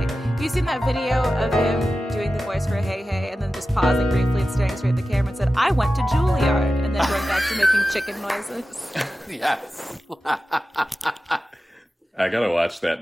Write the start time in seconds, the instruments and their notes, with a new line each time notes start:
Already playing: grand piano C3 F4 G#4 A#4 C#5
0.09 muted fingered electric bass stroke, cajon slap
0.24 fingered electric bass A#2, cajon slap
0.38 cajon bass
0.53 fingered electric bass A#1, cajon bass, cajon slap
0.66 grand piano F5 C6, cajon slap
0.82 fingered electric bass A#1, grand piano F5 A#5, cajon slap
0.94 grand piano C5 F5, cajon slap
1.11 fingered electric bass A#1, grand piano C5 F5, cajon slap
1.24 fingered electric bass G#1, grand piano A#4 D#5, cajon slap
1.39 grand piano G#4 C#5, cajon slap
1.52 fingered electric bass F#1, grand piano A3 E4 F#4 G#4 D#5
1.58 grand piano A#3
1.68 cajon slap
1.81 cajon bass
1.97 cajon slap
2.10 cajon bass
2.25 fingered electric bass F#1, cajon slap
2.39 cajon slap
2.54 fingered electric bass F#1, cajon slap
2.67 fingered electric bass F#2, cajon bass
2.83 cajon bass, cajon slap
2.96 cajon slap
3.12 fingered electric bass F#2, cajon slap
3.25 cajon slap
3.40 fingered electric bass F#1, cajon slap
3.54 cajon slap
3.69 fingered electric bass G#1, cajon bass, cajon slap
3.82 fingered electric bass B1, grand piano B3 D#4 F#4 A#4 D#5
3.98 fingered electric bass A#1, cajon slap
4.11 fingered electric bass B1, cajon bass
4.39 cajon bass
4.55 fingered electric bass B1, cajon slap
4.69 cajon slap
4.83 fingered electric bass B2, cajon slap
4.97 cajon bass
5.13 fingered electric bass B1, cajon bass, cajon slap
5.25 cajon slap
5.41 fingered electric bass B1, cajon slap
5.54 cajon slap
5.70 fingered electric bass B1, cajon slap
5.83 fingered electric bass A#1, grand piano G#5 C#6, cajon bass, cajon slap
5.99 grand piano F#5 B5
6.11 fingered electric bass C2, grand piano F5 A#5, cajon bass
6.27 grand piano C#5 F#5, cajon bass
6.38 fingered electric bass C#2, grand piano C#4 F4 G#4 C5, cajon bass, cajon slap
6.43 grand piano D#5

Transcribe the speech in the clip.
Have you seen that video of him doing the voice for Heihei and then just pausing briefly and staring straight at the camera and said, I went to Juilliard and then going back to making chicken noises? Yes. I gotta watch that.